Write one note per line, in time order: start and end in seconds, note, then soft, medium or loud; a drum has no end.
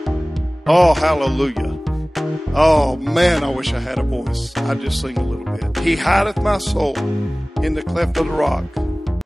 0.00 downlifter medium
0.06 0.45 D#2 loud
0.06 0.78 D#4 medium
0.06 0.79 F4 medium
0.06 0.79 G4 loud
0.06 kick medium
0.36 kick loud
0.66 0.76 D#3 loud
0.82 0.91 D#3 loud
0.82 kick medium
0.96 1.16 D#2 loud
0.96 1.33 D#4 medium
0.96 1.33 F4 medium
0.96 1.33 A#4 medium
0.96 snare medium
0.96 clap loud
1.27 1.46 D#3 loud
1.27 kick medium
1.56 1.76 D#2 loud
1.56 1.93 D#4 medium
1.56 1.93 F4 medium
1.56 1.93 G4 loud
1.56 kick medium
1.87 2.06 D#3 medium
1.87 kick medium
2.16 2.36 D#3 loud
2.16 2.53 D#4 medium
2.16 2.53 F4 medium
2.16 2.53 G4 loud
2.16 snare loud
2.16 clap loud
2.47 2.78 F1 medium
2.76 2.96 A#1 loud
2.76 3.13 A#3 medium
2.76 3.13 C#4 medium
2.76 3.13 G#4 loud
2.76 kick loud
3.07 3.16 A#2 loud
3.22 3.38 A#2 loud
3.22 kick medium
3.36 3.56 A#1 medium
3.36 3.73 A#3 medium
3.36 3.73 C#4 medium
3.36 3.73 G#4 loud
3.36 snare medium
3.36 clap loud
3.67 3.86 A#2 loud
3.67 kick medium
3.96 4.16 A#1 loud
3.96 4.33 A#3 loud
3.96 4.33 C#4 medium
3.96 4.33 G#4 loud
3.96 kick loud
4.27 4.46 A#2 loud
4.27 kick medium
4.56 4.76 A#2 loud
4.56 4.93 A#3 medium
4.56 4.93 C#4 medium
4.56 4.93 G#4 loud
4.56 snare loud
4.56 clap loud
4.86 5.06 D#2 medium
4.86 kick medium
5.16 5.36 G#1 loud
5.16 5.53 C4 loud
5.16 5.53 F4 medium
5.16 5.53 G#4 loud
5.16 kick loud
5.46 5.56 G#2 loud
5.62 5.71 G#2 loud
5.62 kick medium
5.76 5.96 G#1 medium
5.76 6.13 C4 medium
5.76 6.13 F4 medium
5.76 6.13 G#4 loud
5.76 snare medium
5.76 clap loud
6.07 6.26 G#2 loud
6.07 kick medium
6.36 6.56 G#1 loud
6.36 6.73 C4 medium
6.36 6.73 F4 medium
6.36 6.73 G#4 loud
6.36 kick medium
6.67 6.86 G#2 loud
6.67 kick medium
6.96 7.28 G#2 loud
6.96 7.33 C4 medium
6.96 7.33 F4 medium
6.96 7.33 G#4 loud
6.96 snare medium
6.96 clap loud
7.27 7.46 C2 medium
7.56 7.76 F1 loud
7.56 7.93 D#4 medium
7.56 7.93 F4 medium
7.56 7.93 G#4 loud
7.56 kick loud
7.87 7.96 F2 medium
8.02 8.11 F2 loud
8.02 kick medium
8.16 8.36 F1 medium
8.16 8.53 D#4 medium
8.16 8.53 F4 medium
8.16 8.53 G#4 loud
8.16 snare medium
8.16 clap loud
8.47 8.66 F2 loud
8.47 kick medium
8.76 8.96 F1 loud
8.76 9.13 D#4 loud
8.76 9.13 F4 medium
8.76 9.13 G#4 loud
8.76 kick medium
9.07 9.21 F2 loud
9.07 kick medium